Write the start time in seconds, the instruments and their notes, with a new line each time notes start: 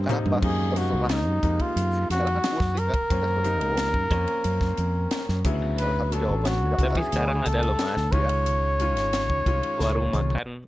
Already playing: ambient pad G#3 G4 A#4 C5
0.09 grand piano C3 F3 A#3 D#4, hi-hat pedal, mid tom
0.26 fingered electric bass G2, floor tom
0.42 fingered electric bass F#2, grand piano C3 F3 A#3 D#4, trumpet G#4, kick, crash
0.75 grand piano C3 F#3 A#3 D#4, trumpet F#4, hi-hat pedal, ride
0.93 fingered electric bass C#2
1.09 trumpet D#4, snare, hi-hat pedal, ride
1.26 fingered electric bass F#2
1.43 fingered electric bass F2, grand piano C3 G#3 A#3 D#4, kick, hi-hat pedal, ride
1.60 trumpet F4, kick, ride
1.76 fingered electric bass F#2, hi-hat pedal, ride
2.10 fingered electric bass F2, trumpet F#4, snare, hi-hat pedal, ride
2.27 ride
2.44 snare, hi-hat pedal, ride
2.60 fingered electric bass F#2, kick, snare
2.77 trumpet A#4, hi-hat pedal, ride
2.94 kick, ride
3.10 fingered electric bass F#2, grand piano F3 A#3 C4 C#4, kick, hi-hat pedal, ride
3.43 grand piano C3 F3 A#3 D#4, hi-hat pedal, ride
3.61 fingered electric bass C#2, ride
3.77 snare, hi-hat pedal, ride
3.94 fingered electric bass F#2, kick
4.10 fingered electric bass F2, grand piano F3 A#3 C4 C#4, kick, hi-hat pedal, ride
4.28 ride
4.44 fingered electric bass F#2, hi-hat pedal, ride
4.61 kick, snare
4.77 fingered electric bass F2, hi-hat pedal, ride
5.11 snare, hi-hat pedal, ride
5.29 fingered electric bass F#2, snare
5.44 fingered electric bass D2, grand piano C#3 F#3 B3 E4, kick, hi-hat pedal, ride
5.78 trumpet B4, hi-hat pedal, ride
6.12 grand piano F#3 B3 C#4 D4, trumpet A4, hi-hat pedal, ride
6.29 fingered electric bass A1
6.45 trumpet F#4, snare, hi-hat pedal, ride
6.63 fingered electric bass D2
6.79 fingered electric bass C#2, grand piano C#3 F#3 B3 E4, kick, hi-hat pedal, ride
6.95 trumpet G#4, kick, ride
7.12 fingered electric bass D2, hi-hat pedal, ride
7.46 fingered electric bass C#2, trumpet A4, hi-hat pedal, ride
7.63 ride
7.79 snare, hi-hat pedal, ride
7.97 fingered electric bass D2, snare
8.12 fingered electric bass C#2, grand piano D#3 G#3 C#4 F4, trumpet C#5, kick, hi-hat pedal, ride
8.29 ride
8.46 hi-hat pedal, ride
8.79 grand piano D#3 G#3 C#4 F4, hi-hat pedal, ride
8.97 fingered electric bass G#1, snare, ride
9.13 snare, hi-hat pedal, ride
9.30 fingered electric bass C#2, kick
9.46 fingered electric bass C2, grand piano D#3 G#3 C#4 F4, kick, hi-hat pedal, ride
9.63 ride
9.80 fingered electric bass C#2, snare, hi-hat pedal
10.13 fingered electric bass C2, hi-hat pedal, high tom
10.30 high tom